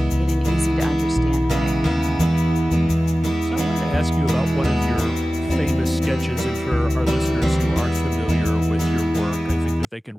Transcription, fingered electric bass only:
Already playing: C#2
0.12 C#2
1.16 B1
1.85 D#2
2.19 E2
2.71 E2
2.89 E2
3.94 E2
4.63 D#2
4.98 E2
5.49 E2
5.67 E2
6.72 D2
7.42 D2
7.76 E2
8.28 E2
8.45 E2
9.50 E2

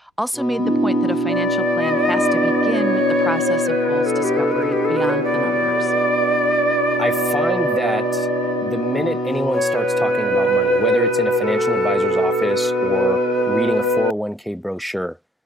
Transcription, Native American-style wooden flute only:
1.29 D5
1.79 D#5
1.93 D5
2.08 D#5
2.21 D5
2.74 C#5
3.67 B4
4.06 A4
4.24 G4
4.37 A4
4.52 B4
4.62 A4
4.72 G4
4.85 A4
4.97 B4
5.10 C#5
5.24 D5
9.54 C#5
9.75 B4
11.43 A4
12.50 B4

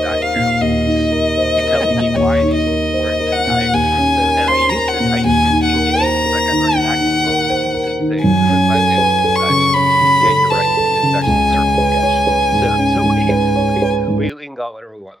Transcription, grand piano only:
Already playing: D#2 D#4 A#4 C5
0.09 A#4
0.36 A#2
0.61 D#2
0.86 D#4
1.12 A#4
1.37 C5
1.64 A#4
1.90 A#2
2.16 D#2
2.42 D#4
2.66 A#4
2.93 C5
3.20 A#4
3.47 A#2
3.73 D#2
3.98 C#4
4.23 A#4
4.49 C5
4.75 A#4
5.00 A#2
5.25 D#2
5.50 D#4
5.76 A#4
6.00 C5
6.26 A#4
6.51 D#3
6.75 D#4
7.01 D#3
7.27 A#4
7.49 C5
7.74 A#4
7.99 D#3
8.24 F#2
8.49 C#4
8.74 A4
8.98 B4
9.24 A4
9.49 C#3
9.75 C#4
10.01 C#3
10.25 A4
10.52 B4
10.77 A4
11.03 C#3
11.27 C#2
11.53 C#4
11.78 B4
12.03 C#5
12.27 B4
12.52 G#2
12.78 C#4
13.03 G#2
13.29 B4
13.56 C#5
13.82 B4
14.08 G#2

